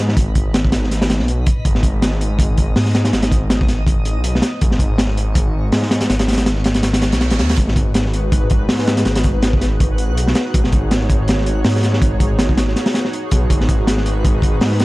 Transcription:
Already playing: G#2 D#4 B4
0.09 snare
0.17 G#1, kick, closed hi-hat
0.35 kick, closed hi-hat
0.54 snare, closed hi-hat
0.65 kick
0.72 snare, closed hi-hat
0.84 snare
0.91 G#1, snare, closed hi-hat
1.02 snare, open hi-hat
1.10 snare, closed hi-hat
1.19 B1, snare
1.28 closed hi-hat
1.46 kick, closed hi-hat
1.65 G#1 D#5, kick, closed hi-hat
1.75 snare
1.83 kick, closed hi-hat
2.02 snare, closed hi-hat
2.12 snare
2.21 closed hi-hat
2.39 kick, closed hi-hat
2.58 kick, closed hi-hat
2.76 G#2, snare, open hi-hat
2.86 snare
2.95 snare, closed hi-hat
3.05 snare, closed hi-hat
3.13 G#1, snare, closed hi-hat
3.22 snare, closed hi-hat
3.32 kick, closed hi-hat
3.50 snare, closed hi-hat
3.61 kick
3.68 snare, closed hi-hat
3.86 G#1, kick, closed hi-hat
4.05 closed hi-hat
4.16 B1
4.24 closed hi-hat
4.35 snare
4.42 snare, closed hi-hat
4.61 G#1 C#5, kick, closed hi-hat
4.71 snare
4.79 kick, closed hi-hat
4.98 snare, closed hi-hat
5.08 snare
5.17 closed hi-hat
5.35 kick, closed hi-hat
5.72 G#2, snare, open hi-hat
5.83 snare
5.91 snare, closed hi-hat
6.01 snare, closed hi-hat
6.09 G#1, snare, closed hi-hat
6.19 snare, closed hi-hat
6.28 snare, closed hi-hat
6.33 snare, closed hi-hat
6.38 snare, closed hi-hat
6.46 snare, closed hi-hat
6.56 snare
6.64 snare, closed hi-hat
6.74 snare, closed hi-hat
6.83 G#1, snare, closed hi-hat, reverse cymbal
6.93 snare, closed hi-hat
7.02 snare, closed hi-hat
7.12 B1, snare, closed hi-hat
7.21 snare, closed hi-hat
7.30 G#1, snare, closed hi-hat
7.39 D#2, snare, closed hi-hat
7.50 snare, closed hi-hat
7.57 G#1 D#4 F#4 G#4 B4 F#5, kick, closed hi-hat
7.68 snare
7.76 kick, closed hi-hat
7.94 snare, closed hi-hat
8.06 snare
8.14 closed hi-hat
8.32 kick, closed hi-hat
8.50 kick, closed hi-hat
8.69 G#2, snare, open hi-hat
8.79 snare
8.87 snare, closed hi-hat
8.97 snare, closed hi-hat
9.05 G#1, snare, closed hi-hat
9.15 snare, closed hi-hat
9.24 kick, closed hi-hat
9.42 snare, closed hi-hat
9.53 kick
9.61 snare, closed hi-hat
9.80 G#1, kick, closed hi-hat
9.98 closed hi-hat
10.09 B1
10.17 closed hi-hat
10.27 snare
10.35 snare, closed hi-hat
10.54 G#1 C#5, kick, closed hi-hat
10.64 snare
10.72 kick, closed hi-hat
10.91 snare, closed hi-hat
11.01 snare
11.10 kick, closed hi-hat
11.28 snare, closed hi-hat
11.38 snare
11.46 closed hi-hat
11.64 G#2, snare, open hi-hat
11.76 snare
11.83 snare, closed hi-hat
11.93 snare
12.02 G#1, kick, closed hi-hat
12.20 kick, closed hi-hat
12.39 snare, closed hi-hat
12.49 kick
12.57 snare, closed hi-hat
12.68 snare
12.76 snare, closed hi-hat
12.86 snare, open hi-hat
12.94 snare, closed hi-hat
13.05 snare
13.13 closed hi-hat
13.31 B1, kick, closed hi-hat
13.50 G#1 B4 B5, kick, closed hi-hat
13.61 snare
13.69 kick, closed hi-hat
13.87 snare, closed hi-hat
13.97 snare
14.06 closed hi-hat
14.25 kick, closed hi-hat
14.42 kick, closed hi-hat
14.61 G#2, snare, open hi-hat
14.72 snare
14.80 snare, closed hi-hat

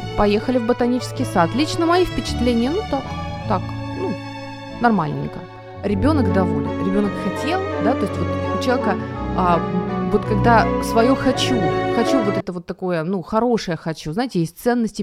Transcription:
Already playing: A2 A3 D4 A4 F#5
0.04 A1 A2 A4
0.42 D4 A4 B4
0.80 D4 A4
0.99 A2 D5
1.04 A3
1.09 E4
1.13 A1 A2 E4 A4 C#5
1.52 E4 F#4 A4
1.91 E4 A4 E5
2.09 D3
2.14 F#3
2.18 D4
2.22 A4
2.27 D2 D4 F#5
2.65 D4 A4 D5
2.86 E3
2.91 B3
2.95 D4
3.00 E4
3.04 E1 E2 D4 E4 G#5
3.26 A2
3.30 A3
3.35 C#4
3.39 E4 A5
3.44 A1 A2 C#5
3.85 C#4
4.68 A1 A2 E4
5.10 F#4
5.74 F#2
5.78 A3
5.83 C#4
5.87 A3 F#4 A4
5.92 F#1 F#2 A4 C#5
6.28 F#4 A4 C#5 A5
6.66 C#4 F#4 A4 C#5 A5
6.84 F#2
6.88 A3
6.92 C4
6.97 D#4 F#4 D#5
7.01 F#1 F#2 C5 D#5
7.35 F#4 A4 C5 A5
7.72 D4 F#4 A4 C5 D5 A5
7.89 F#2
7.94 A3
7.98 C#4
8.03 C#4 F#4 C#5
8.07 F#1 F#2 A4 C#5
8.44 F#4 A4 C#5 A5
8.74 B3
8.80 A3 F#4 A4 C#5 A5
8.97 B2
9.02 B3
9.06 D4
9.11 F#4 G#4
9.15 B1 G#3 F#4 G#4 D5
9.50 F#4 B4 D5 F#5
9.87 F#3 F#4 B4 D5 F#5
10.07 B2
10.11 G#3
10.16 C#4
10.20 F4 B4
10.25 B1 B3 G#4 B4 C#5
10.61 G#4 C#5 F5
10.97 C#4 G#4 C#5 F5
11.16 A2
11.20 A3
11.25 C#4
11.29 F#4
11.34 A1 F#4 A4 F#5
11.69 A4 C#5 F#5
12.04 E4 A4 C#5 E5 F#5
12.22 B2
12.27 G3
12.31 D4
12.35 G4

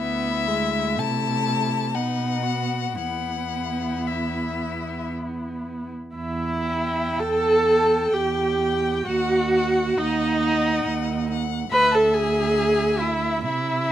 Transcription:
Already playing: D2 B3 E4 E5
0.48 G#3
0.97 C3 A3 E4 A5
1.94 B2 B3 D#4 F#5
2.43 F#4
2.95 E2 B3 E4 F#5
4.07 E5
6.15 E2 E4 E5
6.67 G5
7.19 E2 A4 A5
7.67 G5
8.13 E2 G4 G5
8.61 G5
9.06 D#2 F#4 F#5
9.55 F#5
9.97 D#2 D#4 D#5
10.43 F#5
10.85 D#2
11.31 F#5
11.71 D2 B4 E5 B5
11.91 A4 A5
12.14 G#4 G#5
13.00 E4 E5
13.43 C3 E4 E5

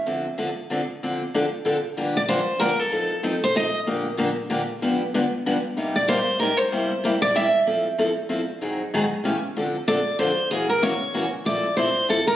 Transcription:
0.06 D3 F3 C4 D4 A4
0.38 D3 F3 C4 D4 A4
0.70 D3 F3 C4 D4 A4
1.03 D3 F3 C4 D4 A4
1.34 D3 F3 C4 D4 A4
1.65 D3 F3 C4 D4 A4
1.97 G2 D3 F3 A#3 D4 G4
2.17 D5
2.29 G2 D3 F3 A#3 D4 G4 C5
2.60 G2 D3 F3 A#3 D4 G4 A#4
2.79 A4
2.92 F3 C4 D#4 A4
3.23 F3 C4 D#4 A4
3.44 C5
3.55 F3 C4 D#4 A4 D#5
3.86 A#2 D3 F3 A#3 D4 G4
4.17 A#2 D3 F3 A#3 D4 G4
4.50 A#2 D3 F3 A#3 D4 G4
4.82 G2 D3 F3 B3 D4 G4
5.14 G2 D3 F3 B3 D4 G4
5.46 G2 D3 F3 B3 D4 G4
5.77 C3 G3 A#3 D#4 G4
5.96 D5
6.08 C3 G3 A#3 D#4 G4 C5
6.39 C3 G3 A#3 D#4 G4 A#4
6.57 C5
6.72 C3 G3 A#3 E4 G4
7.04 C3 G3 A#3 E4 G4
7.22 D5
7.35 C3 G3 A#3 E4 G4 E5
7.66 F3 C4 E4 A4
7.98 F3 C4 E4 A4
8.29 F3 C4 E4 A4
8.61 G#2 D#3 F#3 C4 D#4 G#4
8.94 G#2 D#3 F#3 C4 D#4 G#4
9.24 A2 C#3 E3 A3 C#4 G4
9.57 D3 F3 C4 D4 A4
9.88 D3 F3 C4 D4 A4 D5
10.19 D3 F3 C4 D4 A4 C5
10.51 F#2 C#3 E3 A#3 C#4 F#4 G#4
10.69 A#4
10.82 F#2 C#3 E3 A#3 C#4 F#4 C#5
11.14 F#2 C#3 E3 A#3 C#4 F#4
11.45 F3 C4 E4 A4 D5
11.77 F3 C4 E4 A4 C5
12.08 F3 C4 E4 A4
12.27 A#4

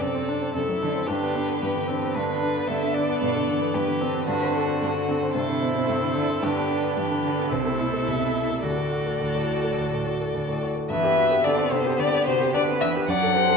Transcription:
Already playing: D5
0.01 F#2 C3 C4 A4
0.15 C4
0.29 D4
0.42 C4
0.54 F#2 C3 E4 A4
0.69 F#3
0.81 D3 D4
0.95 C4
1.06 G2 D3 D4 G4 B4
1.23 B3
1.35 B3 D4
1.49 B3
1.60 G2 E3 B3 G4
1.76 D3
1.87 C4 D4
2.03 B3
2.13 G2 D3 D4 B4
2.29 B3
2.43 D4
2.57 B3
2.67 G2 D3 B3 A4 E5
2.83 D3
2.94 D4 D5
3.09 B3
3.21 G2 B2 D5
3.36 D3
3.48 E3 D4
3.62 B3
3.74 G2 B3 G4 B4
3.87 D3
4.01 C4 D4
4.14 B3
4.27 G2 D3 D4 F#4 B4
4.42 C4
4.55 D4 A4
4.68 C4
4.81 G2 D4 A4
4.95 D3
5.08 C4 D4
5.23 C4
5.34 G2 C3 E4 A4 C5
5.49 D3
5.61 B2 D4
5.75 C4
5.88 G2 C3 A4
6.02 D3
6.15 D3 D4
6.29 C4
6.42 G2 D3 D4 G4 B4
6.57 B3
6.71 D4
6.84 B3
6.96 G2 E3 G4 B4
7.10 D3
7.25 D3 D4
7.39 B3
7.52 C2 C3 E4 A4 C5
7.66 A3
7.80 B2 E4
7.93 A3
8.08 C2 E5
8.21 C3
8.35 E4
8.49 A3
8.63 D2 A2 F#4 A4 D5
8.77 A3
8.92 F#4
9.06 A3
9.21 D2
9.35 A2
9.49 F#4
9.64 A3
9.78 D2
9.93 A2
10.07 F#4
10.21 A3
10.35 D2
10.49 A2
10.63 F#4
10.76 A3
10.90 G2 E3 B3 B4 E5
11.04 G4
11.18 F#4
11.31 G4
11.44 D3 D4 A4 D5
11.58 C4
11.71 C3 D4 C5
11.86 G4
11.99 D3 G4 D5
12.12 G4
12.26 C3 F#4 C5
12.41 G4
12.54 D3 D4 B4 D5
12.68 C4
12.81 E3 D4 E5
12.96 G4
13.08 F#2 F#3 D4 D5 F#5
13.22 A4
13.35 G4 C5
13.49 A4

